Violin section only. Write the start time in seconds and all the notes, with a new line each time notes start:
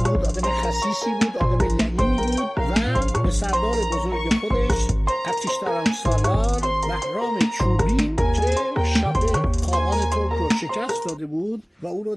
0.44 A#5
1.02 G#5
1.99 G5
2.57 F5
3.54 A#5
4.11 C#6
5.08 A#5
5.67 G#5
6.63 C6
7.21 A#5
8.18 G#5
8.76 G5
9.73 G#5
10.31 A#5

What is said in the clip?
بود آدم خسیسی بود آدم لعیمی بود و به سردار بزرگ خودش ارتشداران سالار وهرام چوبین که شبه خاقان ترک رو شکست داده بود و او رو